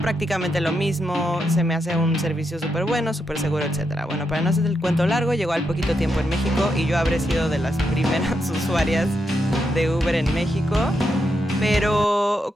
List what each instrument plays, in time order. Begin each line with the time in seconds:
Already playing: distorted electric guitar G2 D3
0.41 distorted electric guitar G2 D3
0.67 distorted electric guitar G2 D3
1.15 distorted electric guitar G2 D3
1.40 distorted electric guitar G2 E3
1.90 distorted electric guitar G2 E3
2.14 distorted electric guitar G2 D3
2.62 distorted electric guitar G2 D3
2.88 distorted electric guitar G2 D3
3.36 distorted electric guitar G2 D3
3.61 distorted electric guitar G2 D3
4.10 distorted electric guitar G2 D3
4.35 distorted electric guitar G2 E3
4.84 distorted electric guitar G2 E3
5.09 distorted electric guitar G2 D3
5.57 distorted electric guitar G2 D3
5.82 fingered electric bass C2, distorted electric guitar C3 G3, kick, open hi-hat
6.07 snare
6.31 distorted electric guitar C3 G3, open hi-hat
6.45 snare
6.57 fingered electric bass D2, distorted electric guitar C3 G3, snare, open hi-hat
7.06 distorted electric guitar C3 G3, kick, open hi-hat
7.30 fingered electric bass E2, distorted electric guitar C3 A3, kick, open hi-hat
7.79 distorted electric guitar C3 A3, kick, open hi-hat
8.04 fingered electric bass F#2, distorted electric guitar C3 G3, snare, open hi-hat
8.53 distorted electric guitar C3 G3, open hi-hat
8.78 fingered electric bass G2, distorted electric guitar C3 G3, kick, open hi-hat
9.27 distorted electric guitar C3 G3, open hi-hat
9.52 fingered electric bass D2, distorted electric guitar C3 G3, snare, open hi-hat
10.00 distorted electric guitar C3 G3, muted fingered electric bass stroke, kick, open hi-hat
10.26 fingered electric bass E2, distorted electric guitar C3 A3, kick, open hi-hat
10.74 distorted electric guitar C3 A3, kick, open hi-hat
11.00 fingered electric bass F#2, distorted electric guitar C3 G3, snare, open hi-hat
11.49 distorted electric guitar C3 G3, open hi-hat
11.74 fingered electric bass G2, distorted electric guitar G2 D3, kick, open hi-hat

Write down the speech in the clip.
prácticamente lo mismo, se me hace un servicio súper bueno, súper seguro, etcétera. Bueno, para no hacer el cuento largo, llegó al poquito tiempo en México y yo habré sido de las primeras usuarias de Uber en México. Pero